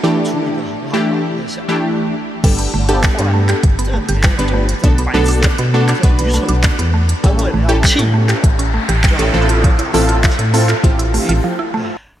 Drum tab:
CC |----------------|x---------------|----------------|----------------|
HH |----------------|xx-xxx-xxx-xxx-x|xx-xxx-xxx-xxx-x|xx-xxx-xxx-xxx-x|
CP |----------------|----x--x----x---|----x--x----x---|----x--x----x---|
BD |----------------|o---o---o---o---|o---o---o---o---|o---o---o---o---|

CC |----------------|
HH |xxoxxxoxxxox----|
CP |----x--x--------|
BD |o---o---o-------|